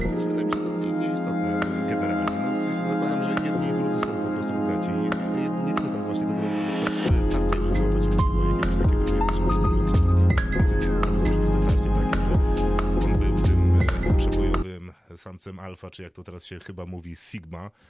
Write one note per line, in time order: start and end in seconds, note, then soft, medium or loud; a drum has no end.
0.00 0.04 F3 medium
0.00 0.09 D#4 medium
0.00 0.10 G4 medium
0.00 0.10 A#4 loud
0.00 claves medium
0.04 3.53 F3 medium
0.04 7.10 F5 medium
0.09 7.05 F3 medium
0.09 7.05 G#3 medium
0.09 7.05 C4 medium
0.09 3.57 D#4 medium
0.09 7.05 D#4 medium
0.09 7.05 G#4 medium
0.09 3.59 G#4 medium
0.53 finger snap medium
1.62 finger snap medium
2.28 finger snap medium
3.37 finger snap loud
3.55 7.04 F3 medium
3.59 7.07 D#4 medium
3.59 7.09 G#4 medium
4.03 finger snap loud
5.12 finger snap loud
5.77 finger snap loud
6.21 reverse cymbal medium
6.87 finger snap loud
7.05 7.74 F1 loud
7.05 14.06 D#3 medium
7.05 7.69 F3 loud
7.05 14.05 F3 medium
7.05 14.06 G#3 medium
7.05 14.06 C4 medium
7.05 7.73 D#4 medium
7.05 10.56 F4 medium
7.05 kick loud
7.13 7.75 G#4 loud
7.31 shaker medium
7.53 finger snap loud
7.71 8.53 G1 medium
7.71 8.79 F3 medium
7.71 8.82 D#4 medium
7.71 claves soft
7.71 shaker medium
7.79 8.85 G#4 medium
8.11 shaker soft
8.18 8.81 C6 medium
8.18 kick loud
8.18 shaker medium
8.63 8.83 F1 loud
8.63 finger snap loud
8.63 shaker medium
8.80 9.49 F1 loud
8.80 9.45 F3 medium
8.80 kick loud
8.84 9.48 D#4 medium
8.84 9.50 G#4 medium
9.07 shaker medium
9.21 9.43 A#5 medium
9.29 finger snap loud
9.46 9.93 G1 medium
9.46 10.54 F3 medium
9.46 9.59 D#6 medium
9.50 10.58 D#4 medium
9.50 10.60 G#4 medium
9.50 shaker medium
9.64 9.69 D#6 medium
9.64 kick medium
9.87 shaker soft
9.94 10.36 F2 loud
9.94 kick loud
9.94 shaker medium
10.30 kick loud
10.30 claves medium
10.37 10.58 D#1 medium
10.37 11.00 G#6 medium
10.37 finger snap loud
10.37 shaker medium
10.52 11.20 F3 loud
10.52 claves medium
10.59 11.24 F1 loud
10.59 11.23 D#4 medium
10.59 14.06 G#5 medium
10.59 kick loud
10.64 11.25 G#4 loud
10.81 shaker medium
11.03 finger snap loud
11.21 12.03 G1 medium
11.21 12.29 F3 medium
11.21 12.33 D#4 medium
11.21 claves soft
11.21 shaker medium
11.29 12.35 G#4 medium
11.61 shaker soft
11.69 kick loud
11.69 shaker medium
12.13 12.33 F1 loud
12.13 finger snap loud
12.13 shaker medium
12.31 12.99 F1 loud
12.31 12.95 F3 medium
12.31 12.98 D#4 medium
12.31 kick loud
12.38 13.00 G#4 loud
12.57 shaker medium
12.79 finger snap loud
12.97 13.43 G1 medium
12.97 14.04 F3 medium
13.01 14.08 D#4 medium
13.01 shaker medium
13.05 14.10 G#4 medium
13.14 kick medium
13.37 shaker soft
13.44 13.87 F2 loud
13.44 kick loud
13.44 shaker medium
13.80 kick loud
13.80 claves medium
13.88 14.09 D#1 medium
13.88 finger snap loud
13.88 shaker medium
14.03 14.63 F3 medium
14.03 claves soft
14.10 14.63 F1 loud
14.10 14.63 G3 medium
14.10 14.63 A#3 medium
14.10 14.63 D#4 medium
14.10 kick loud
14.14 14.63 G4 loud
14.32 shaker medium
14.54 finger snap loud